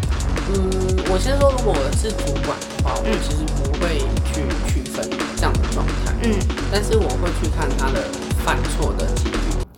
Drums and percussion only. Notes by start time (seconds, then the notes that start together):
0.03 kick, closed hi-hat, ride
0.12 snare
0.20 closed hi-hat, ride, shaker
0.29 snare
0.37 snare, closed hi-hat, ride
0.46 snare
0.55 kick, closed hi-hat, ride, shaker
0.72 closed hi-hat, ride
0.81 snare, shaker
0.89 kick, closed hi-hat, ride, shaker
0.98 snare
1.06 snare, closed hi-hat, ride
1.24 closed hi-hat, ride, shaker
1.32 snare
1.41 kick, closed hi-hat, ride
1.50 snare
1.58 snare, closed hi-hat, ride, shaker
1.75 snare, closed hi-hat, ride
1.84 snare
1.93 kick, snare, closed hi-hat, open hi-hat, shaker
2.01 ride
2.10 closed hi-hat, ride
2.19 snare, shaker
2.27 closed hi-hat, ride, shaker
2.36 snare
2.44 snare, closed hi-hat, ride
2.53 snare
2.62 snare, closed hi-hat, ride, shaker
2.70 snare, ride
2.79 kick, closed hi-hat, ride
2.87 snare
2.96 closed hi-hat, ride, shaker
3.05 snare
3.13 snare, closed hi-hat, ride
3.22 snare
3.31 kick, closed hi-hat, ride, shaker
3.48 closed hi-hat, ride
3.56 snare, shaker
3.65 kick, closed hi-hat, ride, shaker
3.74 snare
3.82 snare, closed hi-hat, ride
4.00 closed hi-hat, ride, shaker
4.08 snare
4.17 kick, closed hi-hat, ride
4.25 snare
4.34 snare, closed hi-hat, ride, shaker
4.51 snare, closed hi-hat, ride
4.60 snare
4.68 kick, snare, closed hi-hat, open hi-hat, shaker
4.77 ride
4.86 closed hi-hat, ride
4.94 snare, shaker
5.03 closed hi-hat, ride, shaker
5.12 snare
5.20 snare, closed hi-hat, ride
5.29 snare
5.37 closed hi-hat, ride, shaker
5.46 snare
5.55 kick, closed hi-hat, ride
5.63 snare
5.72 closed hi-hat, ride, shaker
5.81 snare
5.89 snare, closed hi-hat, ride
5.98 snare
6.07 kick, closed hi-hat, ride, shaker
6.24 closed hi-hat, ride
6.32 snare, shaker
6.41 kick, closed hi-hat, ride, shaker
6.50 snare
6.58 snare, closed hi-hat, ride
6.75 closed hi-hat, ride, shaker
6.84 snare
6.93 kick, closed hi-hat, ride
7.01 snare
7.10 snare, closed hi-hat, ride, shaker
7.27 snare, closed hi-hat, ride
7.36 snare
7.44 kick, snare, closed hi-hat, open hi-hat, shaker
7.53 ride
7.62 closed hi-hat, ride
7.70 snare, shaker
7.79 closed hi-hat, ride, shaker
7.88 snare
7.96 snare, closed hi-hat, ride
8.05 snare
8.13 snare, closed hi-hat, ride, shaker
8.22 snare, ride
8.31 kick, closed hi-hat, ride
8.39 snare
8.48 closed hi-hat, ride, shaker
8.57 snare
8.65 snare, closed hi-hat, ride
8.74 snare
8.82 kick, closed hi-hat, ride, shaker
9.00 closed hi-hat, ride
9.08 snare, shaker
9.17 kick, snare, closed hi-hat, ride, shaker
9.25 snare
9.34 snare, closed hi-hat, open hi-hat
9.43 snare, ride
9.51 snare, closed hi-hat, shaker
9.60 snare, open hi-hat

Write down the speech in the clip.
嗯，我先说，如果我是主管的话，我其实不会去区分这样的状态。嗯，但是我会去看他的犯错的几率。